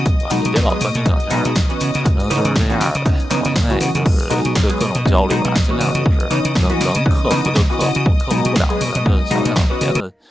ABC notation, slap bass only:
X:1
M:4/4
L:1/16
Q:"Swing 16ths" 1/4=120
K:B
V:1 name="Slap bass" clef=bass
B,,, z B,, B,, B,,, z B,, B,, B,,, z B,, B,, B,,, z C, C, | C,, z C, C, C,, z C, C, C,, z C, C, C,, z C, C, | B,,, z B,, B,, B,,, z B,, B,, B,,, z B,, B,, B,,, z C, C, | C,, z C, C, C,, z C, C, C,, z C, C, C,, z C, C, |
B,,, z B,, B,, B,,, z B,, B,, B,,, z B,, B,, B,,, z C, C, |]